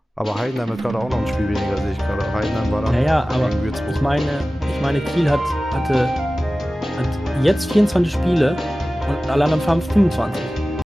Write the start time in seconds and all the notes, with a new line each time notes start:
0.24 snare
0.35 snare
0.45 high tom
0.56 high tom
0.68 mid tom
0.79 mid tom
0.90 floor tom
1.01 floor tom
1.10 C2 C3 C4 D#4 G4 A#4 C5, kick, closed hi-hat
1.33 D#4, kick, closed hi-hat
1.45 D#2
1.54 D#4 G4 A#4 C5, snare, closed hi-hat
1.77 C2 F4, kick, closed hi-hat
1.98 D#4 G4 A#4 D5, kick, closed hi-hat
2.20 C2 D#4 G4 A#4 D5, kick, snare, closed hi-hat
2.41 F1 C4 D#4 G4 A#4 D#5, snare, closed hi-hat
2.54 snare
2.65 G1, kick, closed hi-hat
2.85 F1 D#4 F4 G#4 C5, kick, closed hi-hat
3.08 A#3, kick, closed hi-hat
3.20 G1
3.29 C4 D#4 F4 G#4 C5, snare, closed hi-hat
3.51 G1, kick, closed hi-hat
3.72 D#4 F4 G#4 D5, closed hi-hat
3.94 F1 D#4 F4 G#4 C5, kick, closed hi-hat
4.16 G#1 C4 D#4 F4 G#4 C5, snare, closed hi-hat
4.29 snare
4.40 G#1 C4, kick, closed hi-hat
4.51 A#1
4.60 C2 C3 G3 C4 D#4 G4 A#4 C5, kick, crash
4.84 D2 D#4, closed hi-hat
5.04 D#4 G4 A#4 D5, snare, closed hi-hat
5.18 closed hi-hat
5.27 C2 F4 C6, kick, snare, closed hi-hat
5.49 D#4 G4 A#4 C5 A#5, kick, closed hi-hat
5.71 A#1 G5, kick, closed hi-hat
5.93 G1 C4 D#4 G4 A#4 C5, snare, closed hi-hat
6.05 snare
6.16 G1 F5, kick, closed hi-hat
6.37 F1 F3 D#4 F4 G#4 C5 D#5, kick, closed hi-hat
6.60 F1 A#3, closed hi-hat
6.81 C4 D#4 F4 G#4 D#5, snare, closed hi-hat
6.93 closed hi-hat
7.04 G#1, kick, closed hi-hat
7.25 C2 D#4 F4 G#4 D5, kick, closed hi-hat
7.48 F2, kick, snare, closed hi-hat
7.59 closed hi-hat
7.69 D#2 C4 D#4 F4 G#4 C5, snare, closed hi-hat
7.92 A#1 C4, kick, closed hi-hat
8.13 C2 C3 A#3 C4 D#4 F4 G4 A#4 C5, kick, closed hi-hat
8.36 D2 D#4, closed hi-hat
8.56 D#4 G4 A#4 D5, snare, closed hi-hat
8.70 closed hi-hat
8.80 C2 F4, kick, snare, closed hi-hat
9.00 G1 D#4 G4 A#4 C5, kick, closed hi-hat
9.23 C3, kick, snare, closed hi-hat
9.44 C2 C4 D#4 G4 A#4 C5, snare, closed hi-hat
9.59 snare
9.68 G1, kick, closed hi-hat
9.88 G#1 G#2 D#3 C4 D#4 G4 G#4 C5, kick, closed hi-hat
10.11 C2 D#4, closed hi-hat
10.32 D#4 G4 G#4 D5, snare, closed hi-hat
10.56 D#2, kick, closed hi-hat
10.77 C4 D#4 G4 G#4 C5, kick, closed hi-hat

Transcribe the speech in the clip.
Aber Heidenheim hat gerade auch noch ein Spiel weniger, sehe ich gerade. Heidenheim war dann Ja, ja, aber gegen Würzburg. ich meine, ich meine, Kiel hat, hatte, hat jetzt 24 Spiele und alle anderen haben 25.